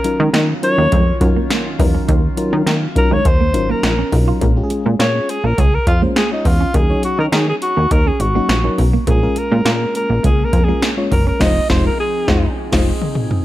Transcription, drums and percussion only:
0.04 closed hi-hat
0.34 snare, closed hi-hat
0.63 closed hi-hat
0.92 kick, closed hi-hat
1.21 kick, closed hi-hat
1.50 snare, closed hi-hat
1.79 kick, open hi-hat
2.09 kick, closed hi-hat
2.37 closed hi-hat
2.67 snare, closed hi-hat
2.96 kick, closed hi-hat
3.25 kick, closed hi-hat
3.54 closed hi-hat
3.83 snare, closed hi-hat
4.12 kick, open hi-hat
4.41 kick, closed hi-hat
4.70 closed hi-hat
5.00 snare, closed hi-hat
5.29 closed hi-hat
5.58 kick, closed hi-hat
5.87 kick, closed hi-hat
6.16 snare, closed hi-hat
6.45 kick, open hi-hat
6.74 kick, closed hi-hat
7.03 closed hi-hat
7.33 snare, closed hi-hat
7.62 closed hi-hat
7.91 kick, closed hi-hat
8.20 closed hi-hat
8.49 snare, closed hi-hat
8.78 kick, open hi-hat
9.07 kick, closed hi-hat
9.36 closed hi-hat
9.66 snare, closed hi-hat
9.95 closed hi-hat
10.24 kick, closed hi-hat
10.53 kick, closed hi-hat
10.82 snare, closed hi-hat
11.11 kick, open hi-hat
11.41 kick, snare, crash
11.70 kick, snare
12.28 kick, snare
12.72 kick, snare, crash
13.02 high tom
13.15 mid tom
13.31 mid tom

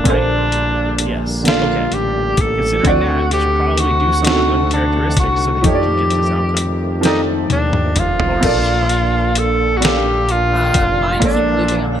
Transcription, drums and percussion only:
0.05 kick, closed hi-hat
0.52 closed hi-hat
0.98 closed hi-hat
1.45 snare, closed hi-hat
1.92 closed hi-hat
2.37 kick, closed hi-hat
2.85 kick, closed hi-hat
3.31 closed hi-hat
3.78 closed hi-hat
4.24 snare, closed hi-hat
4.71 closed hi-hat
5.17 kick, closed hi-hat
5.64 kick, closed hi-hat
6.10 closed hi-hat
6.57 closed hi-hat
7.03 snare, closed hi-hat
7.50 closed hi-hat, high tom
7.73 mid tom
7.96 closed hi-hat, mid tom
8.20 floor tom
8.43 kick, closed hi-hat, crash
8.89 closed hi-hat
9.35 closed hi-hat
9.82 snare, closed hi-hat
10.29 closed hi-hat
10.74 kick, closed hi-hat
11.22 kick, closed hi-hat
11.68 closed hi-hat

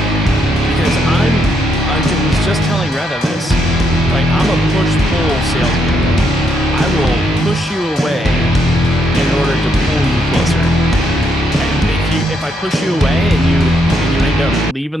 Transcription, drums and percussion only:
0.27 kick, crash
0.56 crash
0.85 snare, crash
1.15 crash
1.44 kick, crash
1.73 crash
2.03 snare, crash
2.33 kick, crash
2.62 crash
2.92 crash
3.21 snare, crash
3.50 kick, crash
3.80 kick, crash
4.10 crash
4.40 snare, crash
4.70 crash
4.99 kick, crash
5.29 crash
5.62 snare
5.88 mid tom
6.03 floor tom
6.18 kick, crash
6.48 crash
6.78 snare, crash
7.07 kick, crash
7.36 crash
7.67 crash
7.96 snare, crash
8.26 kick, crash
8.55 kick, crash
8.85 crash
9.15 snare, crash
9.44 crash
9.74 kick, crash
10.04 crash
10.33 snare, crash
10.63 crash
10.93 kick, crash
11.23 crash
11.52 snare, crash
11.82 kick, crash
12.11 crash
12.41 crash
12.71 snare, crash
13.01 kick, crash
13.31 kick, crash
13.60 crash
13.90 snare, crash
14.20 kick, crash
14.53 snare

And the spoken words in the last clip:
because I'm I was just telling Retta this. Like I'm a push pull salesman. I will push you away in order to pull you closer. And if you if I push you away and you and you end up leaving